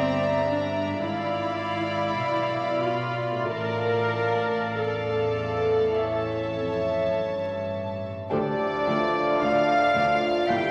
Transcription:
0.00 1.00 G1 medium
0.00 0.99 G2 soft
0.00 1.00 G2 medium
0.00 0.50 C4 medium
0.00 0.88 D4 soft
0.00 1.04 E4 soft
0.00 1.06 A#4 soft
0.00 1.00 D5 medium
0.00 1.00 E5 medium
0.00 0.99 A#5 medium
0.49 1.04 D4 medium
0.85 3.46 G#2 soft
0.89 3.35 D4 soft
0.94 3.39 F4 soft
0.99 3.53 B4 soft
1.03 2.14 G#1 medium
1.03 2.14 G#2 medium
1.03 2.78 E4 medium
1.03 3.46 D5 medium
1.03 3.48 F5 medium
1.03 3.50 B5 medium
2.16 3.50 B1 medium
2.16 3.50 B2 soft
2.81 3.50 F4 medium
3.31 5.77 A2 soft
3.36 5.94 D4 soft
3.40 5.96 F4 soft
3.45 5.91 A4 soft
3.49 5.92 A1 medium
3.49 4.62 A2 medium
3.49 4.74 A#4 medium
3.49 4.74 D5 medium
3.49 4.74 F5 medium
3.49 4.75 A5 medium
4.76 6.50 E2 medium
4.76 7.13 A4 medium
4.76 5.94 D5 medium
4.76 5.94 F5 medium
4.76 5.94 A5 medium
5.79 8.26 A2 soft
5.83 8.29 C#4 soft
5.87 8.31 E4 soft
5.92 9.82 A4 soft
5.92 8.09 C#5 medium
5.92 8.09 E5 medium
5.96 8.06 A1 medium
5.96 8.06 A5 medium
6.54 7.13 F2 medium
7.13 8.31 G2 medium
8.29 8.39 D2 medium
8.29 8.53 D2 medium
8.29 10.44 A2 medium
8.29 10.53 D3 medium
8.29 10.44 F3 medium
8.29 8.40 F3 medium
8.29 10.44 A3 medium
8.29 8.40 A3 medium
8.29 10.44 D4 medium
8.29 8.38 D4 medium
8.29 8.88 G4 medium
8.29 8.38 A4 medium
8.29 9.42 A4 medium
8.29 9.37 D5 loud
8.29 9.37 D5 medium
8.86 8.95 D2 medium
8.86 9.08 D2 medium
8.86 8.95 D2 medium
8.86 8.95 F3 medium
8.86 10.52 A3 soft
8.86 8.96 A3 medium
8.86 8.95 D4 medium
8.86 9.43 F4 medium
8.86 8.94 A4 medium
9.40 9.49 D2 medium
9.40 9.62 D2 medium
9.40 9.49 F3 medium
9.40 9.50 A3 medium
9.40 9.48 D4 medium
9.40 9.93 D4 medium
9.40 10.53 F4 medium
9.40 9.49 A4 medium
9.40 10.49 D5 medium
9.40 10.48 F5 loud
9.40 10.49 F5 medium
9.94 10.02 D2 medium
9.94 10.16 D2 medium
9.94 10.03 F3 medium
9.94 10.04 A3 medium
9.94 10.53 D4 medium
9.94 10.03 D4 medium
9.94 10.47 F4 medium
9.94 10.03 A4 medium
10.47 10.70 G1 medium
10.47 10.57 G1 medium
10.47 10.71 G2 medium
10.47 10.57 G2 medium
10.47 10.71 G2 medium
10.47 10.57 E3 medium
10.47 10.71 G3 medium
10.47 10.71 A#3 medium
10.47 10.57 A#3 medium
10.47 10.71 E4 medium
10.47 10.56 E4 medium
10.47 10.71 E4 medium
10.47 10.56 G4 medium
10.47 10.71 E5 medium
10.47 10.71 G5 loud
10.47 10.71 G5 medium

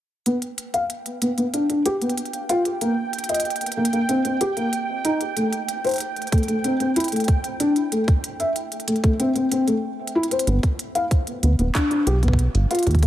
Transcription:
0.26 0.34 B3 medium
0.26 9.83 G5 medium
0.26 closed hi-hat medium
0.42 closed hi-hat soft
0.58 closed hi-hat medium
0.74 0.82 F5 medium
0.74 closed hi-hat soft
0.90 closed hi-hat medium
1.06 closed hi-hat soft
1.22 1.27 B3 medium
1.22 closed hi-hat medium
1.38 1.43 B3 medium
1.38 closed hi-hat soft
1.54 1.62 D4 medium
1.54 closed hi-hat medium
1.70 1.78 D4 medium
1.70 closed hi-hat soft
1.86 1.94 G4 medium
1.86 closed hi-hat medium
2.02 2.10 B3 medium
2.02 closed hi-hat soft
2.10 closed hi-hat soft
2.18 closed hi-hat medium
2.25 closed hi-hat soft
2.33 closed hi-hat soft
2.49 2.62 F4 loud
2.49 closed hi-hat medium
2.65 closed hi-hat soft
2.81 2.89 A#3 medium
2.81 closed hi-hat medium
3.13 closed hi-hat soft
3.19 closed hi-hat soft
3.24 closed hi-hat medium
3.29 3.37 D#5 medium
3.29 closed hi-hat medium
3.34 closed hi-hat medium
3.40 closed hi-hat medium
3.45 closed hi-hat soft
3.50 closed hi-hat soft
3.56 closed hi-hat soft
3.61 closed hi-hat soft
3.66 closed hi-hat soft
3.72 closed hi-hat medium
3.77 3.82 A#3 medium
3.85 closed hi-hat medium
3.93 3.98 A#3 medium
3.93 closed hi-hat soft
4.09 4.17 C4 medium
4.09 closed hi-hat medium
4.25 4.33 C4 medium
4.25 closed hi-hat soft
4.41 4.49 G4 medium
4.41 closed hi-hat medium
4.57 4.65 A#3 medium
4.57 closed hi-hat soft
4.73 closed hi-hat medium
5.05 5.17 D#4 medium
5.05 closed hi-hat medium
5.21 closed hi-hat soft
5.37 5.45 A3 medium
5.37 closed hi-hat medium
5.53 closed hi-hat soft
5.69 closed hi-hat medium
5.84 5.93 C5 medium
5.84 closed hi-hat soft
5.87 closed hi-hat soft
5.89 closed hi-hat soft
5.91 closed hi-hat soft
5.94 closed hi-hat soft
5.96 closed hi-hat soft
5.98 closed hi-hat soft
6.00 closed hi-hat medium
6.16 closed hi-hat soft
6.22 closed hi-hat soft
6.27 closed hi-hat soft
6.32 6.37 A3 medium
6.32 kick loud
6.32 closed hi-hat medium
6.38 closed hi-hat soft
6.43 closed hi-hat soft
6.48 6.53 A3 medium
6.48 closed hi-hat soft
6.64 6.72 C4 medium
6.64 closed hi-hat medium
6.80 6.88 C4 medium
6.80 closed hi-hat soft
6.96 7.04 E4 loud
6.96 closed hi-hat medium
7.00 closed hi-hat medium
7.04 closed hi-hat medium
7.08 closed hi-hat soft
7.12 7.20 A3 medium
7.12 closed hi-hat soft
7.16 closed hi-hat soft
7.20 closed hi-hat soft
7.24 closed hi-hat soft
7.28 kick loud
7.28 closed hi-hat medium
7.44 closed hi-hat soft
7.60 7.72 D4 loud
7.60 closed hi-hat medium
7.76 closed hi-hat soft
7.92 8.00 A3 medium
7.92 closed hi-hat medium
8.08 kick loud
8.08 closed hi-hat soft
8.24 closed hi-hat medium
8.40 8.48 E5 medium
8.40 closed hi-hat soft
8.56 closed hi-hat medium
8.72 closed hi-hat soft
8.80 closed hi-hat soft
8.88 8.93 A3 medium
8.88 closed hi-hat medium
8.96 closed hi-hat soft
9.04 9.09 A3 medium
9.04 kick loud
9.04 closed hi-hat soft
9.20 9.28 C4 medium
9.20 closed hi-hat medium
9.36 9.44 C4 medium
9.36 closed hi-hat soft
9.52 9.64 C4 medium
9.52 closed hi-hat medium
9.67 9.72 A3 medium
9.67 closed hi-hat soft
10.07 closed hi-hat medium
10.15 10.23 E4 loud
10.23 closed hi-hat medium
10.31 10.43 C5 medium
10.31 closed hi-hat medium
10.39 closed hi-hat medium
10.47 10.60 G1 loud
10.47 10.55 B3 medium
10.47 closed hi-hat medium
10.63 kick loud
10.63 closed hi-hat soft
10.79 closed hi-hat medium
10.95 11.03 F5 medium
10.95 closed hi-hat soft
11.11 kick loud
11.11 closed hi-hat medium
11.27 closed hi-hat soft
11.43 11.55 D2 medium
11.43 11.48 B3 medium
11.43 closed hi-hat medium
11.59 11.71 D1 medium
11.59 11.64 B3 medium
11.59 closed hi-hat soft
11.75 11.83 D4 medium
11.75 kick loud
11.75 clap loud
11.75 closed hi-hat medium
11.91 11.99 D4 medium
11.91 closed hi-hat soft
12.07 12.49 B1 medium
12.07 12.15 G4 loud
12.07 closed hi-hat medium
12.23 12.31 B3 medium
12.23 kick medium
12.23 closed hi-hat soft
12.28 kick medium
12.33 kick medium
12.39 closed hi-hat medium
12.55 12.67 G1 medium
12.55 closed hi-hat soft
12.71 12.83 F4 loud
12.71 closed hi-hat medium
12.75 closed hi-hat medium
12.79 closed hi-hat medium
12.83 closed hi-hat soft
12.87 13.06 D#2 loud
12.87 kick soft
12.87 closed hi-hat soft
12.91 kick medium
12.91 closed hi-hat soft
12.95 closed hi-hat soft
12.99 closed hi-hat soft
13.03 13.06 A#3 medium
13.03 kick medium
13.03 closed hi-hat medium

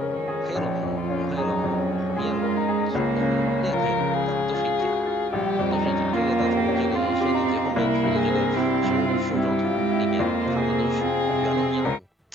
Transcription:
0.00 0.50 F2 soft
0.00 0.11 C#3 soft
0.00 0.57 F3 soft
0.00 0.54 C#4 soft
0.00 0.57 C#4 soft
0.00 0.28 G#4 soft
0.00 0.28 A#4 soft
0.12 0.55 D#3 medium
0.28 0.55 G#4 soft
0.54 2.91 A#1 soft
0.54 1.39 F3 medium
0.54 0.99 C#4 soft
0.83 1.26 F2 soft
0.97 1.38 F4 soft
1.10 1.53 C#4 soft
1.37 2.17 F#3 medium
1.37 1.80 D#4 soft
1.37 1.80 G#4 soft
1.64 2.06 F2 soft
1.79 2.20 C#4 soft
1.90 2.32 C#4 soft
2.16 2.94 G#3 medium
2.16 2.59 F4 soft
2.16 2.58 G#4 soft
2.42 2.68 A#4 soft
2.57 2.94 D#4 soft
2.68 2.94 G#4 soft
2.94 5.30 C#2 soft
2.94 3.74 A#3 medium
2.94 3.75 C#4 soft
3.21 3.63 C#3 soft
3.47 3.89 C#4 soft
3.72 4.54 F3 medium
3.72 4.16 F4 soft
3.72 4.14 A#4 medium
3.99 4.43 C#3 soft
4.13 5.32 G#4 medium
4.28 4.71 C#4 soft
4.54 4.97 F4 soft
4.80 5.07 F#4 soft
5.06 5.33 F4 soft
5.33 7.70 A#1 soft
5.33 6.14 G3 medium
5.33 5.74 G4 medium
5.59 6.02 F2 soft
5.73 6.14 D#4 medium
5.85 6.28 C#4 soft
6.13 6.95 A#3 medium
6.13 6.54 F4 soft
6.13 6.56 F4 soft
6.40 6.83 F2 soft
6.52 6.97 G4 medium
6.68 7.10 C#4 soft
6.94 7.73 C4 medium
6.94 7.37 F4 soft
6.94 7.36 F4 medium
7.21 7.47 G4 soft
7.34 7.74 D#4 medium
7.49 7.75 F4 soft
7.74 10.15 C2 soft
7.74 8.55 A#3 medium
7.74 8.18 E4 medium
8.04 8.45 G2 soft
8.16 8.58 G#4 medium
8.29 8.72 C4 soft
8.53 9.36 C4 medium
8.53 8.98 E4 soft
8.53 8.97 G4 soft
8.83 9.25 G2 soft
8.96 9.36 F4 soft
9.10 9.52 C4 soft
9.35 9.75 G3 medium
9.35 9.80 E4 soft
9.35 10.22 G4 medium
9.64 9.91 F4 soft
9.75 10.20 G#3 medium
9.91 10.18 E4 soft
10.19 11.81 F2 soft
10.19 11.03 A#3 medium
10.19 10.60 F4 soft
10.46 10.90 C3 soft
10.60 11.86 G#4 medium
10.73 11.17 C4 soft
11.01 11.85 C4 medium
11.01 11.45 F4 soft
11.29 11.74 C3 soft
11.56 11.85 C4 soft
11.84 12.00 C#2 soft
11.84 12.00 C#4 medium
11.84 12.00 A#4 medium

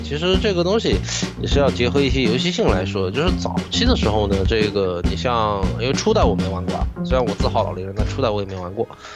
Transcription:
0.00 0.15 D#2 medium
0.34 0.82 E2 medium
0.34 kick medium
0.34 snare medium
0.92 1.17 A#1 medium
0.92 kick medium
0.92 snare medium
1.22 snare medium
1.37 1.49 A#1 medium
1.52 1.76 F2 medium
1.52 kick medium
1.67 snare medium
1.82 2.06 F2 medium
1.96 snare medium
2.10 kick medium
2.25 2.50 F3 medium
2.25 snare medium
2.39 snare soft
2.68 3.17 G2 medium
2.68 kick medium
2.68 snare medium
3.14 snare soft
3.27 3.52 F2 medium
3.27 kick medium
3.27 snare medium
3.57 snare medium
3.73 3.85 F2 medium
3.86 4.10 D2 loud
3.86 kick medium
4.03 snare medium
4.15 4.40 D2 medium
4.32 snare medium
4.45 kick medium
4.60 4.85 D3 medium
4.60 snare medium
5.04 5.52 E2 loud
5.04 kick medium
5.04 snare medium
5.63 5.88 A#1 medium
5.63 kick medium
5.63 snare medium
5.93 snare medium
6.08 6.20 A#1 medium
6.22 6.46 F2 loud
6.22 kick medium
6.39 snare medium
6.51 6.75 F2 medium
6.68 snare medium
6.81 kick medium
6.97 7.21 F3 medium
7.11 kick medium
7.27 snare medium
7.40 7.57 G1 medium
7.40 kick medium
7.40 snare medium
7.99 8.27 G1 medium
7.99 kick medium
7.99 crash medium

